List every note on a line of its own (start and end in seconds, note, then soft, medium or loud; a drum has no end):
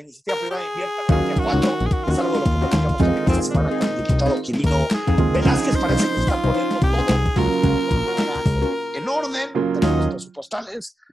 0.29 0.48 A#4 loud
0.50 0.58 G4 medium
0.56 1.10 G#4 loud
1.08 1.21 D#2 loud
1.08 2.03 D#3 medium
1.08 2.03 F#3 medium
1.08 1.27 C#4 medium
1.08 2.03 C#4 medium
1.08 1.27 D#4 medium
1.08 1.27 F4 medium
1.08 1.27 F#4 loud
1.08 1.40 G#4 loud
1.08 2.04 F5 medium
1.08 kick loud
1.08 closed hi-hat medium
1.26 closed hi-hat medium
1.36 1.87 F#4 loud
1.36 kick medium
1.36 closed hi-hat medium
1.53 1.61 C#2 medium
1.53 1.66 C#4 medium
1.53 1.66 D#4 medium
1.53 1.66 F4 medium
1.53 1.66 F#4 medium
1.53 closed hi-hat soft
1.63 snare loud
1.63 clap medium
1.63 closed hi-hat medium
1.80 1.88 A#1 medium
1.80 closed hi-hat soft
1.86 1.94 G#4 medium
1.91 2.05 F#4 medium
1.91 kick medium
1.91 closed hi-hat medium
2.04 2.16 C#4 medium
2.04 2.17 D#4 medium
2.04 2.13 F4 medium
2.04 2.17 F4 medium
2.04 2.17 F#4 medium
2.08 2.15 D#2 medium
2.08 2.22 F#4 medium
2.08 closed hi-hat medium
2.18 2.36 C#4 medium
2.18 2.36 D#4 medium
2.18 2.36 F4 medium
2.18 3.01 F4 loud
2.18 2.36 F#4 medium
2.18 closed hi-hat medium
2.35 snare medium
2.35 closed hi-hat soft
2.46 2.65 D#2 loud
2.46 kick loud
2.46 closed hi-hat medium
2.61 2.75 C#4 medium
2.61 2.75 D#4 medium
2.61 2.75 F4 medium
2.61 2.75 F#4 medium
2.61 closed hi-hat medium
2.72 2.92 D#2 loud
2.72 snare loud
2.72 clap medium
2.72 closed hi-hat medium
2.89 kick medium
2.89 closed hi-hat soft
2.99 3.12 F2 medium
2.99 3.94 D#3 medium
2.99 3.94 G#3 medium
2.99 3.18 C4 medium
2.99 3.94 C4 medium
2.99 3.18 D#4 medium
2.99 3.26 D#4 medium
2.99 3.18 F4 medium
2.99 3.94 F4 medium
2.99 3.18 G#4 medium
2.99 kick loud
2.99 closed hi-hat medium
3.17 closed hi-hat medium
3.26 3.39 F2 loud
3.26 3.45 C4 loud
3.26 3.38 C4 medium
3.26 3.45 D#4 medium
3.26 3.45 F4 medium
3.26 3.45 G#4 loud
3.26 kick loud
3.26 closed hi-hat medium
3.44 closed hi-hat medium
3.50 3.58 D4 medium
3.55 3.67 D#2 medium
3.55 4.38 D#4 medium
3.55 kick medium
3.55 closed hi-hat medium
3.70 3.84 C4 medium
3.70 3.84 D#4 medium
3.70 3.84 F4 medium
3.70 3.84 G#4 medium
3.70 closed hi-hat soft
3.82 snare loud
3.82 clap medium
3.82 closed hi-hat medium
3.99 4.03 C2 soft
3.99 closed hi-hat soft
4.09 4.29 C2 medium
4.09 kick loud
4.09 closed hi-hat medium
4.25 4.39 C4 medium
4.25 4.39 D#4 medium
4.25 4.39 F4 medium
4.25 4.39 G#4 medium
4.25 closed hi-hat medium
4.37 closed hi-hat medium
4.53 snare medium
4.53 closed hi-hat soft
4.64 4.83 D#2 loud
4.64 4.90 A#4 loud
4.64 kick medium
4.64 closed hi-hat medium
4.81 closed hi-hat medium
4.90 5.38 G#4 medium
4.90 snare loud
4.90 clap medium
4.90 closed hi-hat medium
5.07 5.15 F2 medium
5.07 5.20 C4 medium
5.07 5.20 D#4 medium
5.07 5.21 F4 medium
5.07 5.21 G#4 medium
5.07 kick medium
5.07 closed hi-hat soft
5.18 5.30 D#2 medium
5.18 5.42 D#3 medium
5.18 5.42 G#3 medium
5.18 5.42 C4 medium
5.18 5.42 F4 medium
5.18 kick loud
5.18 closed hi-hat medium
5.34 5.43 D2 medium
5.34 5.47 C4 medium
5.34 5.44 D#4 medium
5.34 5.44 F4 medium
5.34 5.48 G#4 medium
5.34 closed hi-hat medium
5.42 5.57 C#2 loud
5.42 6.39 C#3 medium
5.42 6.39 F3 medium
5.42 5.63 C#4 medium
5.42 5.63 D#4 medium
5.42 5.63 F4 medium
5.42 5.49 A#4 medium
5.42 5.64 C5 loud
5.42 kick loud
5.42 closed hi-hat medium
5.46 6.40 C4 medium
5.46 5.54 C#4 medium
5.46 5.76 G#4 loud
5.53 6.43 D#4 medium
5.63 closed hi-hat soft
5.73 6.31 C5 loud
5.73 kick medium
5.73 closed hi-hat medium
5.88 5.97 C2 medium
5.88 6.02 C#4 medium
5.88 6.02 D#4 medium
5.88 6.02 F4 medium
5.88 6.02 C5 medium
5.88 closed hi-hat soft
5.99 snare loud
5.99 clap medium
5.99 closed hi-hat medium
6.17 6.24 A#1 medium
6.17 closed hi-hat soft
6.27 6.83 F4 loud
6.27 kick medium
6.27 open hi-hat medium
6.43 6.51 C2 medium
6.43 6.53 C#4 medium
6.43 6.53 D#4 medium
6.43 6.53 F4 medium
6.43 6.53 C5 medium
6.43 closed hi-hat medium
6.54 6.72 C#4 medium
6.54 6.73 D#4 medium
6.54 6.73 F4 medium
6.54 6.73 C5 medium
6.54 closed hi-hat medium
6.71 snare medium
6.71 closed hi-hat soft
6.82 7.01 C2 loud
6.82 7.40 G#4 loud
6.82 kick loud
6.82 closed hi-hat medium
6.98 7.11 C#4 medium
6.98 7.11 D#4 medium
6.98 7.12 F4 medium
6.98 7.12 C5 medium
6.98 closed hi-hat medium
7.09 7.29 C2 medium
7.09 snare loud
7.09 clap loud
7.09 closed hi-hat medium
7.26 kick medium
7.26 closed hi-hat soft
7.36 7.48 C#2 medium
7.36 8.30 C#3 medium
7.36 8.30 F#3 medium
7.36 8.31 A#3 medium
7.36 7.54 C#4 medium
7.36 7.54 F4 medium
7.36 8.31 F4 medium
7.36 7.55 F#4 medium
7.36 7.55 A#4 medium
7.36 9.55 A#4 loud
7.36 kick loud
7.36 open hi-hat medium
7.53 closed hi-hat medium
7.63 7.75 C#2 loud
7.63 7.82 C#4 medium
7.63 7.82 F4 medium
7.63 7.82 F#4 medium
7.63 7.82 A#4 loud
7.63 kick loud
7.63 closed hi-hat medium
7.81 closed hi-hat soft
7.91 8.03 A#1 medium
7.91 kick medium
7.91 closed hi-hat medium
8.07 8.20 C#4 medium
8.07 8.20 F4 medium
8.07 8.21 F#4 medium
8.07 8.21 A#4 medium
8.07 closed hi-hat soft
8.18 snare loud
8.18 clap medium
8.18 closed hi-hat medium
8.35 8.39 C#2 soft
8.35 closed hi-hat soft
8.46 8.65 C#2 loud
8.46 kick medium
8.46 open hi-hat medium
8.62 8.73 C#4 medium
8.62 8.73 F4 medium
8.62 8.73 F#4 medium
8.62 8.73 A#4 medium
8.62 closed hi-hat medium
9.55 9.79 C#3 medium
9.55 9.79 F#3 medium
9.55 9.79 A#3 medium
9.55 9.79 F4 medium
9.81 10.08 D#2 loud
9.81 10.08 D#3 medium
9.81 10.08 F#3 medium
9.81 10.08 C#4 medium
9.81 10.03 D#4 medium
9.81 10.03 F4 medium
9.81 10.08 F4 medium
9.81 10.03 F#4 medium
9.81 10.03 C#5 loud
9.81 10.08 D#5 medium
9.81 snare loud
9.81 open hi-hat medium